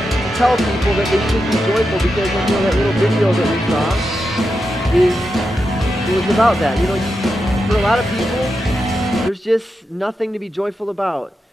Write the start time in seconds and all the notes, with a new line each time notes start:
Already playing: A3 D4
0.11 G1 G2 D3 G3 B3 D4, kick, ride
0.34 D2, ride
0.58 C#2, snare, ride
0.81 D2 D3 F#3 A3 D4, kick, ride
1.05 D2, ride
1.29 kick, ride
1.52 A2 D3 F#3 A3 D4, snare, ride
1.76 D#2, ride
2.00 E1 E3 G3 B3 E4, kick, ride
2.24 B1, ride
2.48 E1, snare, ride
2.71 A1 A2 E3 A3 C#4 E4, kick, ride
2.95 A1, snare
3.09 snare
3.32 snare
3.42 E2 A2 E3 A3 C#4 E4, snare
3.67 D#2, snare
3.79 snare
3.90 E1 E3 G3 B3 E4, kick, crash
4.13 E1, open hi-hat
4.37 E1, snare, open hi-hat
4.62 B1, open hi-hat
4.85 B1, kick, open hi-hat
5.09 E1, open hi-hat
5.33 E1, snare, open hi-hat
5.57 D2, kick, open hi-hat
5.80 E1 E3 G3 B3 E4, kick, open hi-hat
6.05 E1, open hi-hat
6.30 E1, snare, open hi-hat
6.53 open hi-hat
6.76 E1, kick, open hi-hat
7.01 open hi-hat
7.23 E1, snare, open hi-hat
7.47 kick, open hi-hat
7.70 E1 E3 G3 B3 E4, kick, open hi-hat
7.93 E1, open hi-hat
8.18 E1, snare, open hi-hat
8.40 B1, open hi-hat
8.66 B1, kick, open hi-hat
8.87 E1, open hi-hat
9.11 E1, snare, open hi-hat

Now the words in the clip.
to tell people that they should be joyful because, you know, that little video that we saw is, it was about that. You know, you, you, for a lot of people, there's just nothing to be joyful about.